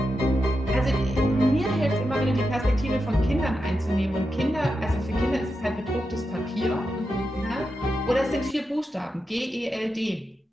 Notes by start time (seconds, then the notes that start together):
Already playing: C2
0.18 C2 D#3 C4 G4 D#5 C6
0.43 G4 D#5 C6
0.67 C2 G4 D#5 C6, taiko
0.92 G4 D#5 C6
1.16 G#1 G#2 D#3 C4 G#4 D#5 C6, taiko
1.40 G#4 D#5 C6
1.65 G#1 G#2 G#4 D#5 C6
1.89 G#4 D#5 C6
2.13 G#1 G#2 D#3 C4 G#4 D#5 C6
2.38 G#4 D#5 C6
2.63 G#1 G#2 G#4 D#5 C6, taiko
2.88 G#4 D#5 C6
3.12 D#2 D#3 F#3 A#3 F#4 D#5 A#5, taiko
3.38 F#4 D#5 A#5
3.63 D#2 F#4 D#5 A#5
3.88 F#4 D#5 A#5
4.13 D#2 F#3 A#3 F#4 D#5 A#5
4.38 F#4 D#5 A#5, taiko high
4.63 D#2 F#4 D#5 A#5, taiko mid
4.88 F#4 D#5 A#5, taiko low
5.12 D#2 F#3 A#3 F#4 A#5, taiko
5.38 D#2 F#4 A#4
5.63 D#2 F#4 D#5
5.87 D#2 F#4
6.12 D#2 F#4 A#4
6.36 D#2 F#4 D#5
6.60 D#2 F#4
6.85 D#2 F#4 A#4
7.09 C2 G3 D#4 G4 C6
7.34 C2 G4 C5
7.58 C2 G4 D#5
7.83 C2 G4
8.07 C2 G4 C5
8.31 C2 G4 D#5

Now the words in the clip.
also mir hilft immer wieder die Perspektive von Kindern einzunehmen. Und Kinder, also für Kinder ist es halt bedrucktes Papier. Mhm. Ne? Oder es sind vier Buchstaben, G-E-L-D.